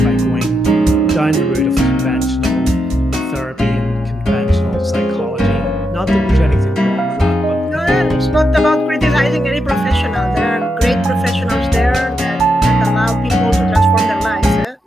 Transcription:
Already playing: upright bass A#1, nylon-string guitar A#2 F3, tine electric piano C4
0.00 nylon-string guitar G#3
0.19 closed hi-hat
0.41 tine electric piano D#4, cross-stick, closed hi-hat
0.64 upright bass F2, nylon-string guitar F3 G#3 C#4, tine electric piano D#4, kick, closed hi-hat
0.87 upright bass F2, nylon-string guitar F2, kick, closed hi-hat
1.09 upright bass F2, cross-stick, closed hi-hat
1.33 nylon-string guitar F3 G#3 C#4, tine electric piano F4, closed hi-hat
1.55 tine electric piano C#4, kick, closed hi-hat
1.77 upright bass C2, nylon-string guitar C3 F#3 A#3 D#4, tine electric piano C4, kick, cross-stick, closed hi-hat
1.99 closed hi-hat
2.04 tine electric piano C4
2.21 closed hi-hat
2.43 upright bass F#2, nylon-string guitar A3 D#4, kick, cross-stick, closed hi-hat
2.66 upright bass F2, nylon-string guitar F3, kick, closed hi-hat
2.90 upright bass C2, closed hi-hat
3.12 nylon-string guitar A3 D#4 F#4, cross-stick, closed hi-hat
3.35 kick, closed hi-hat
3.58 upright bass A#1, nylon-string guitar A#2 G#3 C#4 F4
4.26 upright bass F2, nylon-string guitar G#3 C#4 F4, tine electric piano C#5
4.48 nylon-string guitar F2, upright bass F2
4.73 upright bass F2, tine electric piano C5
4.94 nylon-string guitar G#3 C#4 F4
5.19 tine electric piano A#4
5.38 upright bass G1, nylon-string guitar G2 F3 A#3 C#4
5.64 tine electric piano C#5
6.07 upright bass C#2, nylon-string guitar G3 A#3 E4
6.29 upright bass C2, nylon-string guitar C3
6.33 tine electric piano A#4
6.52 upright bass G2
6.76 nylon-string guitar G3 A#3 E4
6.99 tine electric piano F5
7.19 upright bass F2, nylon-string guitar F3 C4 D#4 G#4
7.44 tine electric piano D#5
7.87 upright bass C2, nylon-string guitar C4 D#4 G#4, tine electric piano C5
8.10 upright bass C2, nylon-string guitar C3
8.33 upright bass C2, tine electric piano D#5
8.56 nylon-string guitar C4 D#4 G#4
9.01 upright bass B1, nylon-string guitar B2 A3 D4 F#4
9.05 tine electric piano B4
9.68 upright bass F#2, nylon-string guitar G#3 D4 F#4, tine electric piano G#5
9.91 upright bass E2, nylon-string guitar E3
10.14 upright bass B1, tine electric piano F#5
10.36 nylon-string guitar G#3 D4 F#4
10.62 tine electric piano F5
10.81 upright bass F#2, nylon-string guitar F#2 F3 A#3 C#4, kick, closed hi-hat
11.04 tine electric piano G#5, closed hi-hat
11.27 cross-stick, closed hi-hat
11.49 upright bass C#2, nylon-string guitar F3 A#3 C#4, kick, closed hi-hat
11.72 upright bass C#2, nylon-string guitar C#3, kick, closed hi-hat
11.76 tine electric piano F#5
11.94 upright bass C#2, cross-stick, closed hi-hat
12.18 nylon-string guitar F3 A#3 C#4, closed hi-hat
12.39 tine electric piano A5, kick, closed hi-hat
12.62 upright bass B1, nylon-string guitar B2 D#3 A3 C#4, kick, cross-stick, closed hi-hat
12.85 tine electric piano G#5, closed hi-hat
13.07 closed hi-hat
13.30 upright bass F#2, nylon-string guitar D#3 A3 C#4, tine electric piano F#5, kick, cross-stick, closed hi-hat
13.52 upright bass F#2, nylon-string guitar F#2, kick, closed hi-hat
13.75 upright bass F#2, tine electric piano A5, closed hi-hat
13.98 nylon-string guitar D#3 A3 C#4, cross-stick, closed hi-hat
14.20 kick, closed hi-hat
14.43 upright bass A#1, nylon-string guitar A#2 F3 G#3 C#4, tine electric piano G#5, kick, closed hi-hat

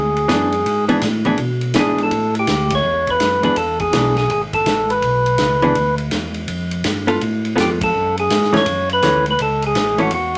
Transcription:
Already playing: tonewheel organ D2 G#4
0.17 ride
0.28 tonewheel organ F#2, hollow-body jazz guitar E3 B3 D4 G#4, kick, snare, hi-hat pedal, ride
0.52 ride
0.65 tonewheel organ G#2, kick, ride
0.89 hollow-body jazz guitar E3 B3 D4 G#4, ride
1.01 tonewheel organ A2, kick, snare, hi-hat pedal, ride
1.25 hollow-body jazz guitar E3 B3 D4 G#4, ride
1.38 tonewheel organ B2, kick, ride
1.61 ride
1.74 tonewheel organ G#2, hollow-body jazz guitar E3 B3 D4 G#4, kick, snare, hi-hat pedal, ride
1.79 tonewheel organ G#4
1.98 ride
2.03 tonewheel organ A4
2.11 tonewheel organ A2, kick, ride
2.35 ride
2.39 tonewheel organ G4
2.47 tonewheel organ D2, kick, snare, hi-hat pedal, ride
2.70 kick, ride
2.75 tonewheel organ C#5
2.85 tonewheel organ E2
3.07 tonewheel organ B4, kick, ride
3.20 tonewheel organ F#2, kick, snare, hi-hat pedal, ride
3.43 tonewheel organ F#2 B4, hollow-body jazz guitar E3 B3 D4 G#4, ride
3.56 tonewheel organ E2 A4, kick, ride
3.80 tonewheel organ G#4, kick, ride
3.93 tonewheel organ B1, hollow-body jazz guitar E3 B3 D4 G#4, kick, snare, hi-hat pedal, ride
4.17 tonewheel organ G#4, snare, ride
4.29 tonewheel organ G#1 G#4, kick, ride
4.53 tonewheel organ A4, kick, ride
4.66 tonewheel organ A1, kick, snare, hi-hat pedal, ride
4.90 tonewheel organ B4, ride
5.02 tonewheel organ B1, kick, ride
5.26 ride
5.38 tonewheel organ C#2, kick, snare, hi-hat pedal, ride
5.62 hollow-body jazz guitar E3 B3 D4 G#4, ride
5.75 tonewheel organ D2, kick, ride
5.98 ride
6.11 tonewheel organ E2, kick, snare, hi-hat pedal, ride
6.34 ride
6.48 tonewheel organ F2, kick, ride
6.71 ride
6.84 tonewheel organ G2, kick, snare, hi-hat pedal, ride
7.07 hollow-body jazz guitar B3 F4 A4, ride
7.21 tonewheel organ A2, kick, ride
7.45 ride
7.56 tonewheel organ F2, hollow-body jazz guitar B3 F4 A4, kick, snare, hi-hat pedal, ride
7.60 tonewheel organ G4
7.81 tonewheel organ A4, kick, ride
7.95 tonewheel organ F#2
8.17 tonewheel organ G#4, ride
8.30 tonewheel organ G#2, kick, snare, hi-hat pedal, ride
8.43 snare
8.53 hollow-body jazz guitar E3 A3 C#4, snare, ride
8.57 tonewheel organ C#5
8.66 tonewheel organ F#2, kick, ride
8.89 tonewheel organ B4, ride
9.02 tonewheel organ D2, hollow-body jazz guitar E3 A3 C#4, kick, snare, hi-hat pedal, ride
9.26 ride
9.31 tonewheel organ B4
9.39 tonewheel organ C#2 A4, kick, ride
9.62 ride
9.67 tonewheel organ G#4
9.75 tonewheel organ A1, kick, snare, hi-hat pedal, ride
9.98 hollow-body jazz guitar E3 A3 C#4, tonewheel organ F#4, ride
10.11 tonewheel organ E2 F#4, kick, ride

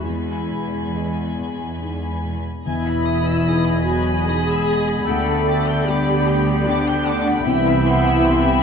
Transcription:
0.04 cello section E2, felt piano E2, viola section G#3, clarinet E4, violin section G#5 B5
0.50 felt piano B2
0.96 felt piano G#4 D#5
1.39 felt piano B3
1.82 felt piano D#4 G#4
2.24 felt piano B2
2.65 double bass section E1, felt piano E1 E2, cello section E2, french horn section E3, clarinet B3, viola section E4, violin section D#5 G#5 B5, flute section E5, oboe G#5
2.87 violin section B5
3.07 violin section D#6
3.26 violin section E6
3.47 felt piano B3 D#4 G#4, flute section G#5, violin section D#6
3.66 violin section B5
3.85 french horn section F#3, viola section F#4, violin section G#5
4.06 violin section B5
4.27 french horn section G#3, felt piano B3 D#4 G#4, viola section G#4, violin section D#6
4.49 violin section E6
4.67 violin section D#6
4.88 violin section B5
5.06 double bass section D2, felt piano D2 D3, cello section D3, french horn section A3, viola section A4, violin section D5 G5, flute section F#5, oboe G5
5.28 violin section B5
5.46 flute section G5, violin section D6
5.67 violin section G6
5.86 french horn section G3, felt piano B3 D4 G4, viola section G4, flute section B5, violin section D6
6.09 violin section B5
6.28 violin section G5
6.48 violin section B5
6.65 french horn section D3, felt piano B3 D4 G4, viola section D4, flute section G5, violin section D6
6.88 violin section G6
7.06 flute section F#5, violin section D6
7.28 violin section B5
7.45 double bass section C2, felt piano C2 C3, cello section C3, french horn section E3, clarinet B3, viola section E4, flute section E5, violin section E5 G5 B5
7.68 violin section B5
7.86 flute section F#5, violin section C6
8.06 violin section E6
8.26 felt piano B3 E4 G4, flute section G5, violin section C6
8.47 violin section B5

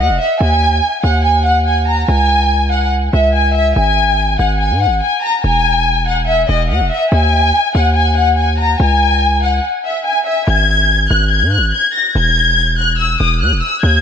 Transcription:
0.00 808-style bass E2, violin section F#5
0.09 808-style bass E1
0.20 violin section E5
0.40 808-style bass D#2, violin section G#5
1.04 808-style bass D#2, violin section F#5
1.25 violin section G#5
1.46 violin section F#5
1.66 violin section G#5
1.88 violin section A#5
2.08 808-style bass C#2, violin section G#5
2.72 violin section F#5
3.13 808-style bass C#2, violin section E5
3.35 violin section G#5
3.55 violin section E5
3.76 808-style bass G#1, violin section G#5
4.39 808-style bass G#1, violin section F#5
4.60 violin section G#5
4.71 808-style bass G#2
4.82 violin section F#5
4.86 808-style bass G#1
5.02 violin section G#5
5.23 violin section A#5
5.44 808-style bass E1, violin section G#5
6.07 violin section F#5
6.27 violin section E5
6.49 808-style bass E1, violin section D#5
6.70 808-style bass E2, violin section F#5
6.80 808-style bass E1
6.91 violin section E5
7.12 808-style bass D#2, violin section G#5
7.75 808-style bass D#2, violin section F#5
7.96 violin section G#5
8.17 violin section F#5
8.38 violin section G#5
8.59 violin section A#5
8.80 808-style bass C#2, violin section G#5
9.43 violin section F#5
9.85 violin section E5
10.06 violin section G#5
10.27 violin section E5
10.47 808-style bass G#1, violin section G#6
11.10 808-style bass G#1, violin section F#6
11.32 violin section G#6
11.42 808-style bass G#2
11.53 violin section F#6
11.58 808-style bass G#1
11.74 violin section G#6
11.94 violin section A#6
12.15 808-style bass E1, violin section G#6
12.79 violin section F#6
12.99 violin section E6
13.20 808-style bass E1, violin section D#6
13.41 808-style bass E2, violin section F#6
13.52 808-style bass E1
13.62 violin section E6
13.83 808-style bass D#2, violin section G#6

